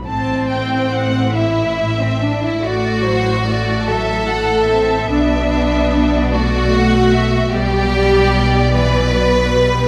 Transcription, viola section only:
X:1
M:12/8
L:1/8
Q:3/8=49
K:Ador
V:1 name="Viola section" clef=bass
z6 A, F, A, F, A, C | B,3 A,3 G,3 E, F, G, |]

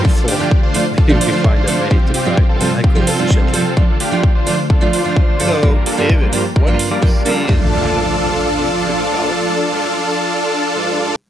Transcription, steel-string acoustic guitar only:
X:1
M:4/4
L:1/16
Q:1/4=129
K:Dm
V:1 name="Steel-string acoustic guitar"
[F,A,DF] z2 [F,A,DF] z2 [F,A,DF] z2 [F,A,DF]2 [F,A,DF]3 [C,F,A,DA] z | [C,F,G,CF] z2 [C,F,G,CF] z2 [C,F,G,CF] z2 [C,F,G,CF]2 [C,F,G,CF]3 [F,G,CA] z | [F,A,DF] z2 [F,A,DF] z2 [F,A,DF] z2 [F,A,DF]2 [F,A,DF]3 [G,,F,A,DA] z | [G,,G,B,DF] z2 [G,,G,B,DF] z2 [G,,G,B,DF] z2 [G,,G,B,DF]2 z [G,,G,B,DF] z [G,B,DA] z |
[F,A,DF]16- | [F,A,DF]16 |]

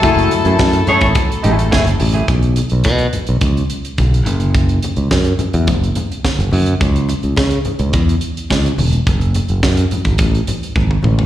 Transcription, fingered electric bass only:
X:1
M:4/4
L:1/16
Q:1/4=106
K:F#dor
V:1 name="Fingered electric bass" clef=bass
F,,,2 z F,, F,,2 z G,,, z2 A,,,2 F,,,2 A,,,2 | B,,,3 B,,, B,,2 z B,,, C,,2 z2 B,,,2 F,,,2- | F,,,3 C,, F,,2 z E,, F,,,2 z3 F,,, F,,2 | C,,3 C,, C,2 z C,, E,,2 z2 C,,2 E,,,2 |
F,,,3 F,,, F,,2 z G,,, A,,,2 z2 G,,,2 A,,,2 |]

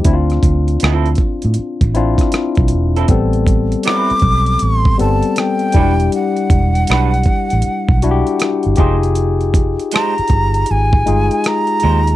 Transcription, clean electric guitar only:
X:1
M:4/4
L:1/16
Q:"Swing 16ths" 1/4=79
K:Am
V:1 name="Clean electric guitar"
z4 [F,CEA] z8 z2 [F,CEA] | z4 [G,CEB] z8 z [G,D^FB] z | z4 [G,D^FB] z8 z [_A,_EGc] z | z4 [_A,_EGc] z8 z [A,EGc] z |]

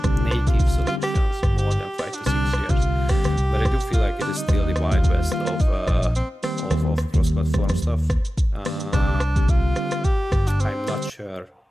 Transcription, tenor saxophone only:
X:1
M:4/4
L:1/16
Q:"Swing 16ths" 1/4=108
K:Cm
V:1 name="Tenor saxophone"
D3 F3 F G4 G4 D | D3 F3 G6 F2 D E- | E3 F3 F2 E4 C2 C2- | C2 z12 z2 |
D4 F4 G3 D C4 |]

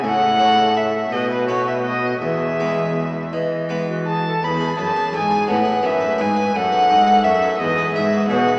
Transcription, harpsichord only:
X:1
M:6/8
L:1/16
Q:3/8=56
K:E
V:1 name="Harpsichord"
z2 [A,Ec]4 z2 [A,B,B]4 | z2 [G,B,B]6 [G,B,B]4 | z G B G A G B, G B, B G B | z B d B c B z B e B c B |]
V:2 name="Harpsichord" clef=bass
A,,6 B,,6 | E,,6 E,6 | E,,2 F,,2 G,,2 A,,2 F,,2 G,,2 | F,,2 G,,2 F,,2 E,,2 G,,2 B,,2 |]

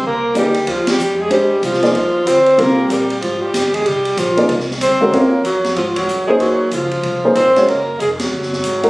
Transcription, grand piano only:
X:1
M:4/4
L:1/8
Q:"Swing" 1/4=188
K:Ebmix
V:1 name="Grand piano"
z2 [B,EA=d] z4 z | [A,=DGc] z2 [B,EA=d] z4 | [G,CFB]3 z4 z | z3 [B,EA=d] z3 [A,_D^FB] |
[CFBd] z6 [B,EAc]- | [B,EAc]2 z3 [B,EAc] z [A,D_Gd] | z6 z [A,D_GB] |]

